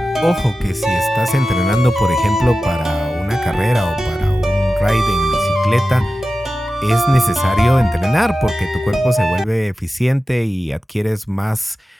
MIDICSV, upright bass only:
0, 0, Header, 1, 2, 480
1, 0, Start_track
1, 0, Key_signature, -2, "minor"
1, 0, Tempo, 450113
1, 1125, Time_signature, 4, 2, 24, 8
1, 10067, End_track
2, 0, Start_track
2, 0, Title_t, "Upright bass"
2, 0, Program_c, 0, 32
2, 0, Note_on_c, 0, 34, 64
2, 367, Note_off_c, 0, 34, 0
2, 401, Note_on_c, 0, 34, 65
2, 626, Note_off_c, 0, 34, 0
2, 641, Note_on_c, 0, 33, 69
2, 1776, Note_off_c, 0, 33, 0
2, 1840, Note_on_c, 0, 40, 61
2, 2520, Note_off_c, 0, 40, 0
2, 2560, Note_on_c, 0, 38, 73
2, 3697, Note_off_c, 0, 38, 0
2, 3760, Note_on_c, 0, 33, 66
2, 4209, Note_off_c, 0, 33, 0
2, 4245, Note_on_c, 0, 33, 57
2, 4469, Note_off_c, 0, 33, 0
2, 4487, Note_on_c, 0, 31, 65
2, 5620, Note_off_c, 0, 31, 0
2, 5683, Note_on_c, 0, 43, 63
2, 6362, Note_off_c, 0, 43, 0
2, 6405, Note_on_c, 0, 34, 72
2, 7540, Note_off_c, 0, 34, 0
2, 7603, Note_on_c, 0, 41, 72
2, 8052, Note_off_c, 0, 41, 0
2, 8081, Note_on_c, 0, 41, 64
2, 8307, Note_off_c, 0, 41, 0
2, 8319, Note_on_c, 0, 39, 76
2, 9457, Note_off_c, 0, 39, 0
2, 9521, Note_on_c, 0, 34, 66
2, 10067, Note_off_c, 0, 34, 0
2, 10067, End_track
0, 0, End_of_file